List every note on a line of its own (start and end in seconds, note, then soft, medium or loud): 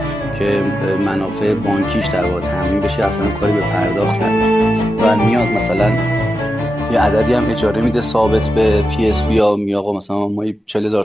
0.00 0.16 B1 soft
0.00 0.22 B2 medium
0.00 0.08 D3 medium
0.00 0.20 G#3 soft
0.00 0.22 B3 soft
0.00 0.20 D4 soft
0.00 0.20 E4 soft
0.00 0.22 G#4 soft
0.00 0.22 D5 soft
0.00 0.22 D5 medium
0.00 0.40 E5 soft
0.20 0.56 A1 soft
0.20 1.84 A2 soft
0.20 1.19 C#3 medium
0.20 1.22 C#4 medium
0.20 1.24 C#5 medium
0.40 0.80 A3 soft
0.40 0.57 E4 soft
0.40 0.80 E4 soft
0.40 1.20 E5 soft
0.60 0.97 A1 soft
0.60 0.68 C#4 soft
0.60 1.40 A4 soft
0.81 1.60 E3 soft
0.81 1.20 A3 soft
0.81 0.89 D4 soft
0.81 1.20 E4 soft
1.00 1.37 A1 soft
1.00 1.08 E4 soft
1.00 1.83 E4 soft
1.21 1.42 A2 soft
1.21 1.61 A3 soft
1.21 1.42 A3 soft
1.21 1.61 C#4 soft
1.21 1.61 E4 soft
1.21 1.44 A4 soft
1.21 1.84 E5 soft
1.41 1.78 A1 soft
1.41 1.62 A#2 soft
1.41 1.62 A#3 soft
1.41 2.20 A4 soft
1.41 1.61 A#4 soft
1.61 1.70 C#3 soft
1.61 1.83 E3 soft
1.61 1.80 A3 soft
1.61 1.82 C#4 soft
1.61 1.82 C#4 medium
1.61 1.82 E4 soft
1.61 1.84 C#5 medium
1.81 1.90 D2 medium
1.81 3.43 D3 soft
1.81 1.90 D3 medium
1.81 1.90 A3 soft
1.81 1.89 D4 soft
1.81 2.02 D4 medium
1.81 1.90 F4 soft
1.81 2.03 D5 medium
2.02 2.10 D2 soft
2.02 2.21 E3 medium
2.02 2.10 A3 soft
2.02 2.10 D4 soft
2.02 2.22 E4 medium
2.02 2.10 F4 soft
2.02 2.80 D5 soft
2.02 2.21 E5 medium
2.21 2.30 D2 soft
2.21 2.29 F3 medium
2.21 2.30 A3 soft
2.21 2.30 D4 soft
2.21 2.42 F4 soft
2.21 2.30 F4 soft
2.21 3.00 A4 soft
2.21 2.28 F5 medium
2.41 2.50 D2 soft
2.41 2.81 D3 medium
2.41 2.50 A3 soft
2.41 3.21 A3 soft
2.41 2.50 D4 soft
2.41 2.81 D4 medium
2.41 2.50 F4 soft
2.41 2.81 D5 medium
2.62 2.70 D2 medium
2.62 2.70 A3 soft
2.62 2.70 D4 soft
2.62 3.43 F4 soft
2.62 2.70 F4 soft
2.81 2.90 D2 medium
2.81 2.90 D3 soft
2.81 2.89 A3 soft
2.81 2.89 D4 soft
2.81 3.02 D4 medium
2.81 2.90 F4 soft
2.81 3.43 D5 soft
2.81 2.88 D5 medium
3.00 3.10 D2 medium
3.00 3.22 G3 medium
3.00 3.08 A3 soft
3.00 3.09 D4 soft
3.00 3.09 F4 soft
3.00 3.22 G4 medium
3.00 5.01 A4 soft
3.00 3.08 G5 medium
3.21 3.29 D2 medium
3.21 3.42 F3 medium
3.21 3.29 A3 medium
3.21 5.01 A3 soft
3.21 3.29 D4 soft
3.21 3.30 F4 soft
3.21 3.42 F4 medium
3.21 3.28 F5 medium
3.41 3.50 A1 medium
3.41 5.01 A2 medium
3.41 4.00 E3 medium
3.41 3.49 A#3 soft
3.41 3.49 C#4 soft
3.41 3.50 E4 medium
3.41 4.02 E4 medium
3.41 4.00 E5 medium
3.61 3.69 A1 medium
3.61 3.69 A#3 medium
3.61 3.69 C#4 medium
3.61 3.70 E4 soft
3.61 4.40 C#5 soft
3.81 3.89 A1 medium
3.81 3.89 A#3 medium
3.81 3.89 C#4 medium
3.81 3.90 E4 soft
3.81 4.59 G4 medium
4.00 4.09 A1 medium
4.00 4.79 E3 soft
4.00 4.21 G3 medium
4.00 4.08 A#3 soft
4.00 4.09 C#4 medium
4.00 4.10 E4 soft
4.00 4.09 G4 medium
4.00 4.20 G5 medium
4.20 4.29 A1 medium
4.20 4.80 A3 medium
4.20 4.28 A#3 medium
4.20 4.28 C#4 medium
4.20 5.01 E4 soft
4.20 4.29 E4 medium
4.20 4.79 A4 medium
4.20 4.79 A5 medium
4.40 4.48 A1 medium
4.40 4.48 A#3 soft
4.40 4.48 C#4 medium
4.40 4.48 E4 medium
4.40 5.01 C#5 soft
4.59 4.68 A1 medium
4.59 4.67 A#3 medium
4.59 4.67 C#4 medium
4.59 4.68 E4 medium
4.59 5.01 G4 soft
4.79 4.88 A1 medium
4.79 5.01 E3 medium
4.79 4.87 A#3 medium
4.79 4.87 C#4 medium
4.79 4.87 E4 medium
4.99 5.07 A#1 medium
4.99 5.79 A#2 medium
4.99 5.07 A#3 medium
4.99 5.07 D4 medium
4.99 5.18 A#4 medium
4.99 5.21 A#5 loud
5.18 5.27 A#1 medium
5.18 5.38 G3 medium
5.18 5.27 A#3 medium
5.18 5.26 D4 soft
5.18 5.27 D4 medium
5.18 5.38 G4 medium
5.18 5.97 D5 soft
5.18 5.40 G5 medium
5.38 5.46 A#1 medium
5.38 5.77 F3 medium
5.38 5.46 A#3 medium
5.38 5.46 D4 soft
5.38 5.46 D4 medium
5.38 5.79 F4 soft
5.38 5.78 F4 medium
5.38 5.80 F5 medium
5.57 5.66 A#1 medium
5.57 5.79 F3 soft
5.57 5.66 A#3 soft
5.57 5.65 D4 soft
5.57 5.66 D4 medium
5.77 5.86 B1 medium
5.77 6.19 B2 medium
5.77 6.36 E3 medium
5.77 5.86 G#3 medium
5.77 5.86 D4 medium
5.77 5.85 E4 soft
5.77 6.37 E4 medium
5.77 6.38 E5 medium
5.97 6.06 B1 medium
5.97 6.06 G#3 soft
5.97 6.06 D4 soft
5.97 6.05 E4 soft
5.97 6.19 G#4 soft
5.97 6.19 D5 soft
6.17 6.26 A1 soft
6.17 6.60 A2 medium
6.17 6.26 A3 soft
6.17 6.26 C#4 soft
6.17 6.26 E4 soft
6.37 6.46 A1 soft
6.37 6.58 C#3 medium
6.37 6.46 A3 soft
6.37 6.58 C#4 medium
6.37 6.46 C#4 soft
6.37 6.46 E4 soft
6.37 6.97 A4 soft
6.37 6.60 C#5 soft
6.37 6.60 C#5 medium
6.57 6.66 D2 soft
6.57 8.20 D3 soft
6.57 8.01 D3 medium
6.57 6.66 A3 soft
6.57 6.67 D4 soft
6.57 8.02 D4 medium
6.57 6.66 F4 soft
6.57 8.01 D5 medium
6.78 6.86 D2 soft
6.78 6.87 A3 soft
6.78 6.87 D4 soft
6.78 6.86 F4 soft
6.98 7.07 D2 soft
6.98 7.08 A3 soft
6.98 7.08 D4 soft
6.98 7.07 F4 soft
6.98 7.79 A4 soft
7.18 7.27 D2 soft
7.18 7.99 A3 soft
7.18 7.28 A3 soft
7.18 7.27 D4 soft
7.18 7.27 F4 soft
7.39 7.48 D2 soft
7.39 7.48 A3 soft
7.39 7.48 D4 soft
7.39 8.23 F4 soft
7.39 7.48 F4 soft
7.60 7.68 D2 soft
7.60 7.68 A3 soft
7.60 7.68 D4 soft
7.60 7.68 F4 soft
7.60 8.51 D5 soft
7.80 7.89 D2 soft
7.80 7.89 A3 soft
7.80 7.89 D4 soft
7.80 7.89 F4 soft
7.80 8.41 A4 soft
8.01 8.09 D2 soft
8.01 9.02 A3 soft
8.01 8.10 A3 soft
8.01 8.10 D4 soft
8.01 8.09 F4 soft
8.21 8.58 D2 medium
8.21 9.40 D3 medium
8.21 8.41 F#3 soft
8.21 8.41 F#4 soft
8.21 8.42 D5 soft
8.31 9.12 F#4 soft
8.42 8.63 A3 soft
8.42 8.63 D4 soft
8.42 9.22 A4 soft
8.42 8.63 A4 soft
8.52 9.33 D5 soft
8.62 8.99 D2 medium
8.62 8.99 D2 soft
8.62 8.84 F#3 soft
8.62 8.84 F#4 soft
8.62 8.84 D5 soft
8.62 9.40 F#5 soft
8.73 8.91 A5 soft
8.82 9.04 A3 soft
8.82 9.04 D4 soft
8.82 9.04 A4 soft
8.82 9.40 D6 soft
8.92 9.40 A5 soft
9.03 9.40 D2 medium
9.03 9.23 F#3 soft
9.03 9.40 A3 soft
9.03 9.23 F#4 medium
9.03 9.24 D5 soft
9.13 9.40 F#4 soft
9.23 9.40 A3 soft
9.23 9.40 D4 soft
9.23 9.40 A4 soft
9.34 9.40 D5 soft